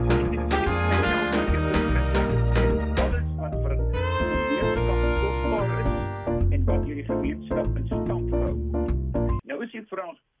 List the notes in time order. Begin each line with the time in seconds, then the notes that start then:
Already playing: A#1 A#2 F3 A#3 D4 G#4
0.09 C2 G#3 D4 F4 A#4, clap
0.25 D2
0.51 G#3 D4 F4 G4 G#4, clap
0.66 F2 D4 F4 G#4
0.91 G#3 D4 F4 G4, clap
0.97 G#3 D4 F4 A#4
1.02 F4
1.06 D2
1.32 G3 G#3 A#3 D4 F4 A#4, clap
1.37 D#4
1.46 D#2 D#3 G3 A#3 D#4 A#4
1.73 D2 G3 A#3 D#4 A#4, clap
1.88 C2
2.14 G3 A#3 D#4 A#4, clap
2.29 A#1
2.55 G3 A#3 D#4 A#4, clap
2.63 G3 A#3 D#4 A#4
2.70 D2
2.97 C2 G3 A#3 D#4 C5, clap
3.11 D#2 D#3
3.38 F5
3.52 A#1 G4 D#5
3.79 D4 A#4
3.93 F2 D#4 A4 C5
4.20 D#2 A3 D#4 F4 C5
4.34 D2
4.61 A1 A3 D#4 F4 A4
4.75 A#1 A#2 D4 F4 A#4
5.03 A#3 D4 F4 D5
5.16 C2
5.44 A#3 D4 F4 D5
5.58 A#1 A#3 D4 G4
5.84 G#1 A#3 D4 F4 D5
6.00 G1
6.26 E1 A#3 D4 F4 D5
6.41 F1
6.67 A3 D#4 F4 C5
6.83 A1
7.09 A3 D#4 F4 C5
7.24 D2
7.50 C2 A3 D#4 F4 C5
7.64 A1
7.91 A1 A3 D#4 F4 D#5
8.05 A#1 A#2
8.32 A#3 D4 F4 D5
8.47 D2
8.73 A#3 D4 F4 D5
8.88 C2
9.14 A#1 A#3 D4 F4 D5
9.29 G#1 C6